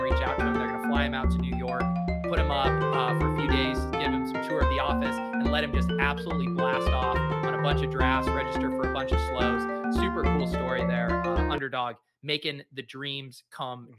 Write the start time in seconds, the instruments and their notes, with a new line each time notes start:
Already playing: kora C5 D5, balafon D#5
0.00 balafon C5
0.10 kora A#4, djembe slap, djembe bass
0.26 kora A4, balafon D5
0.38 balafon A#3, kora G4, djembe tone
0.54 kora A4, djembe slap
0.68 balafon G5
0.84 balafon A#3
0.95 balafon D5, djembe slap, djembe tone
1.11 djembe slap
1.24 balafon F3, djembe bass
1.39 djembe slap
1.52 balafon G5, djembe tone
1.68 balafon F5, djembe slap
1.80 balafon F3 G5, djembe slap
1.96 balafon F5
2.08 balafon D#5, djembe tone
2.24 balafon F4 D5
2.37 kora A4, balafon C5, djembe slap, djembe bass
2.52 balafon D5
2.65 balafon D#3 A#4, kora G4, djembe slap, djembe tone
2.81 balafon A4, kora C5, djembe slap
2.93 balafon G4, kora A#4
3.08 balafon D#3 F4
3.20 balafon D#4, kora A4, djembe slap, djembe tone
3.36 balafon D4, kora A#4, djembe slap
3.48 balafon C4, kora G4, djembe bass
3.64 balafon D#5, djembe slap
3.77 djembe tone
3.93 kora A4, balafon F5
4.05 balafon C4, djembe slap
4.34 kora A#4, balafon D#5
4.50 balafon C5
4.61 kora C5, djembe slap, djembe bass
4.78 balafon D5
4.89 balafon A#3, djembe slap, djembe tone
5.05 kora A#4, djembe slap
5.18 balafon G5
5.34 balafon A#3
5.45 kora D5, balafon D5, djembe slap, djembe tone
5.61 djembe slap
5.73 balafon F3, djembe bass
5.89 balafon A4, djembe slap
6.02 djembe slap, djembe tone
6.18 balafon A#4
6.30 balafon F3, djembe slap
6.46 balafon F4, djembe slap
6.58 balafon A4, kora C5
6.73 balafon F4, kora D5, djembe slap
6.86 kora D#5, djembe slap, djembe bass
7.01 balafon G4, kora C5, djembe slap
7.14 balafon D#3, kora A#4, djembe tone
7.30 kora A4, djembe slap
7.42 kora G4, balafon C5, djembe slap
7.59 balafon D#3
7.71 balafon G4, djembe slap, djembe tone
7.99 balafon C4, kora C5, djembe bass
8.14 balafon D#5, djembe slap
8.27 kora A4, djembe tone
8.43 balafon C5, djembe slap
8.55 balafon C4, djembe slap
8.72 balafon C5
8.83 kora G4, djembe tone
9.00 balafon C5
9.11 kora A4, djembe slap, djembe bass
9.28 balafon C5
9.39 balafon A#3, kora G4, djembe slap, djembe tone
9.55 djembe slap
9.69 balafon D5
9.84 balafon A#3
9.95 kora F4, djembe slap, djembe tone
10.11 djembe slap
10.23 balafon F3 F5, kora A4, djembe bass
10.39 balafon D#5, djembe slap
10.52 kora A4, balafon D5, djembe tone
10.67 balafon C5, djembe slap
10.79 balafon F3 D5, djembe slap
10.96 balafon D#5
11.08 kora F4, balafon D5, djembe tone
11.24 balafon F4 C5
11.36 kora D#4, balafon A#4, djembe slap, djembe bass
11.52 balafon A4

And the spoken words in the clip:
reach out to him. They're going to fly him out to New York, put him up uh, for a few days, give him some tour of the office, and let him just absolutely blast off on a bunch of drafts, register for a bunch of slows. Super cool story there. Uh, underdog making the dreams come Mhm.